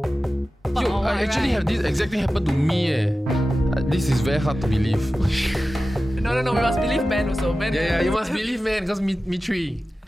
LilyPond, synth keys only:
\new Staff \with { instrumentName = "Synth keys" } { \time 4/4 \key c \phrygian \tempo 4 = 147 r1 | r1 | <c c' ees' bes'>1~ | <c c' ees' bes'>1 |
<aes aes' c'' ees''>1 | }